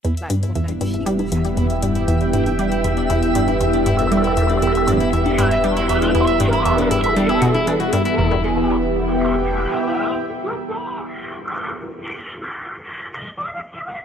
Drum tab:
HH |xxxxxxxxxxxxxxxx|xxxxxxxxxxxxxxxx|xxxxxxxxxxxxxxxx|xxxxxxxxxxxxxxxx|
CG |---------o------|---o-------o----|---------o------|---o-------o----|

HH |----------------|----------------|
CG |----------------|----------------|